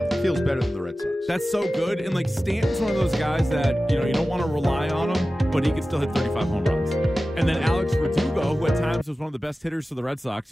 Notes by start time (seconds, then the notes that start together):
Already playing: G#3 A#3 C4 D#4 G#4 C5
0.11 F1 F4, snare, closed hi-hat
0.36 E1 F3 G4, closed hi-hat
0.62 kick, snare
1.00 G#4
1.38 A#4
1.62 C5, snare
1.74 snare
1.87 high tom
2.00 high tom
2.12 mid tom
2.25 mid tom
2.37 floor tom
2.50 floor tom
2.62 A#1 A#2 F3 A#3 D4 F4 A#4 D5, kick, closed hi-hat, crash, cowbell
2.88 C5, muted clean electric guitar stroke, closed hi-hat
3.01 D4, kick
3.13 A#1, muted clean electric guitar stroke, snare, closed hi-hat, cowbell
3.39 C2 C4, kick, closed hi-hat
3.51 C4, closed hi-hat
3.64 A#1 A#3 D5, kick, closed hi-hat, cowbell
3.77 muted clean electric guitar stroke
3.89 A#1 A#4, kick, closed hi-hat
4.02 G#3
4.14 A#1, snare, closed hi-hat, cowbell
4.39 E1 F3, open hi-hat
4.64 F1 F3 C4 D#4 F4 G#4 D#5, kick, closed hi-hat, cowbell
4.90 muted clean electric guitar stroke, closed hi-hat
5.02 G#3
5.15 F1, muted clean electric guitar stroke, snare, closed hi-hat, cowbell
5.40 G1 C4, kick, closed hi-hat
5.53 C4, closed hi-hat
5.65 F1 A#3, kick, closed hi-hat, cowbell
5.78 muted clean electric guitar stroke
5.90 F1, closed hi-hat
6.03 G#3
6.15 F1 C4 F4 G#4 C5, snare, closed hi-hat, cowbell
6.41 D2 F3, open hi-hat
6.65 D#2 D#3 A#3 D#4 F4 G4 A#4 D#5, kick, closed hi-hat, cowbell
6.91 C5, muted clean electric guitar stroke, closed hi-hat
7.04 A#3, kick
7.16 D#2, muted clean electric guitar stroke, snare, closed hi-hat, cowbell
7.41 F2 C4, kick, closed hi-hat
7.54 C4, closed hi-hat
7.66 D#2 A#3 A#4, kick, closed hi-hat, cowbell
7.80 muted clean electric guitar stroke
7.92 D#2 A#4, kick, closed hi-hat
8.05 G3
8.17 D#2 A#3 F4 G4 D#5, snare, closed hi-hat, cowbell
8.42 A1 F3, open hi-hat
8.67 A#1 A#2 F3 A#3 D#4 F4 D#5, kick, closed hi-hat, cowbell
8.92 muted clean electric guitar stroke, closed hi-hat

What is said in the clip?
It feels better than the Red Sox. That's so good. And like Stanton's one of those guys that, you know, you don't want to rely on him, but he could still hit 35 home runs. And then Oh, yeah. Alex Verdugo, who at times was one of the best hitters for the Red Sox,